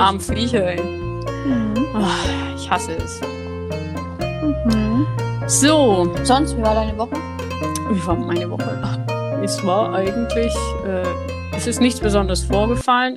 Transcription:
Already playing: upright bass F2, grand piano F3 F4 F5
0.28 upright bass F2, grand piano C3 C4 C5
0.53 grand piano D#3 D#4 D#5
0.77 grand piano F3 F4 F5, cuban tres C5
1.01 upright bass A#1
1.26 grand piano C#4 C#5 C#6, cuban tres A#4
1.50 grand piano C#3 C#4 C#5
1.76 cuban tres C5
1.99 grand piano F3 F4 F5
2.23 upright bass F2, grand piano C#3 C#4 C#5, cuban tres A#4
2.72 grand piano A#3 A#4 A#5, cuban tres A4
2.97 upright bass F2, cuban tres A#4
3.21 grand piano C4 C5 C6, cuban tres A4
3.70 grand piano D#3 D#4 D#5, cuban tres A4
3.95 grand piano C4 C5 C6, cuban tres C5
4.19 upright bass C2, grand piano F3 F4 F5, cuban tres D#5
4.68 grand piano C3 C4 C5, cuban tres C5
4.93 upright bass A#1
5.17 grand piano A#3 A#4 A#5, cuban tres A#4
5.41 grand piano C#3 C#4 C#5
5.68 cuban tres C5
5.90 grand piano F3 F4 F5
6.14 upright bass C#2, grand piano C#3 C#4 C#5, cuban tres A#4
6.62 grand piano A#3 C#5 C#6, cuban tres A4
6.88 upright bass F2
7.12 grand piano C4 C5 C6, cuban tres A#4
7.39 cuban tres A#4 C5
7.50 cuban tres C5
7.61 grand piano D#3 D#4 D#5, cuban tres C5
7.85 grand piano C4 C5 C6
8.10 upright bass A2, grand piano F3 F4 F5
8.36 cuban tres D#5
8.58 grand piano C3 C4 C5, cuban tres F5
8.82 upright bass A#2
9.07 grand piano A#3 A#4 A#5, cuban tres D#5
9.31 grand piano C#3 C#4 C#5
9.58 cuban tres C#5
9.81 grand piano F3 F4 F5
10.05 upright bass C#2, grand piano C#3 C#4 C#5, cuban tres F5
10.31 cuban tres D#5
10.54 grand piano A#3 A#4 A#5, cuban tres C#5
10.78 upright bass F2
11.03 grand piano C4 C5 C6, cuban tres C#5
11.28 cuban tres C5
11.52 grand piano D#3 D#4 D#5, cuban tres A4
11.76 grand piano C4 C5 C6
12.01 upright bass C2, grand piano F3 F4 F5
12.50 grand piano C3 C4 C5, cuban tres C5
12.74 upright bass A#1

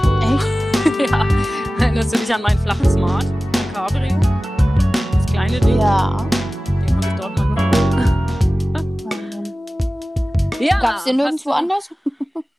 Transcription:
Already playing: analog synth pad A3, tenor saxophone F#4
0.03 fingered electric bass G1, analog synth pad G3 B3 A4, grand piano G3 D4 A4 B4 F#5, kick, closed hi-hat
0.27 snare
0.40 tenor saxophone A4, closed hi-hat
0.60 closed hi-hat
0.74 tenor saxophone G4, snare, closed hi-hat
0.94 closed hi-hat
1.07 fingered electric bass G1, closed hi-hat
1.30 fingered electric bass G2, kick, closed hi-hat
1.44 closed hi-hat
1.65 muted fingered electric bass stroke, closed hi-hat
1.79 fingered electric bass D2, kick, closed hi-hat
2.02 closed hi-hat
2.15 snare, closed hi-hat
2.34 closed hi-hat
2.48 fingered electric bass E1, kick, closed hi-hat
2.71 snare, closed hi-hat
2.82 fingered electric bass F#1, analog synth pad E3 F#3 F#4, grand piano F#3 C#4 E4 G#4 A4, kick, closed hi-hat
3.07 snare
3.21 closed hi-hat
3.41 closed hi-hat
3.54 snare, closed hi-hat
3.75 closed hi-hat
3.88 fingered electric bass F#1, closed hi-hat
4.10 fingered electric bass F#2, closed hi-hat
4.22 clean electric guitar G#4, kick, closed hi-hat
4.44 clean electric guitar A4, closed hi-hat
4.59 fingered electric bass C#2, clean electric guitar B4, kick, closed hi-hat
4.77 fingered electric bass F#2, clean electric guitar C#5, kick, closed hi-hat
4.94 snare, closed hi-hat
5.13 fingered electric bass F#1, kick, closed hi-hat
5.28 fingered electric bass E1, closed hi-hat
5.49 snare, closed hi-hat
5.61 fingered electric bass F#1, grand piano F#3 C#4 E4 G#4 A4, analog synth pad E4, kick, closed hi-hat
5.71 grand piano B4
5.81 closed hi-hat
5.85 snare
5.99 closed hi-hat
6.19 closed hi-hat
6.32 snare, closed hi-hat
6.52 closed hi-hat
6.66 fingered electric bass F#1, closed hi-hat
6.88 fingered electric bass F#2, kick, closed hi-hat
7.01 saxophone section C#3 A3 E4, closed hi-hat
7.22 clean electric guitar A4, closed hi-hat
7.37 fingered electric bass C#2, clean electric guitar B4, kick, closed hi-hat
7.56 fingered electric bass F#2, saxophone section C#3 A#3 E4, clean electric guitar C#5, closed hi-hat
7.70 fingered electric bass F#1, analog synth pad E3 F#3 A#3 G4, grand piano F#3 C#4 E4 G4 A#4, snare
7.75 closed hi-hat
7.91 clean electric guitar A#4, closed hi-hat
8.05 fingered electric bass E1, kick, closed hi-hat
8.28 snare, closed hi-hat
8.40 fingered electric bass F#1, grand piano F#3 C#4 E4 G#4 A4, tenor saxophone F#4, kick, closed hi-hat
8.60 closed hi-hat
8.78 closed hi-hat
8.99 closed hi-hat
9.11 tenor saxophone E4, cross-stick, closed hi-hat
9.32 closed hi-hat
9.45 closed hi-hat
9.67 closed hi-hat
9.80 kick, closed hi-hat
10.02 closed hi-hat
10.16 muted fingered electric bass stroke, kick, closed hi-hat
10.35 fingered electric bass F#1, kick
10.39 closed hi-hat
10.52 tenor saxophone E4, cross-stick, closed hi-hat
10.71 kick, closed hi-hat
10.86 closed hi-hat

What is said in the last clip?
Echt? ja. Erinnerst du dich an meinen flachen Smart? Mein Cabrio? Das kleine Ding? Ja. Den habe ich dort mal geholt. Wahnsinn. Ja. Gab es den nirgendwo du- anders?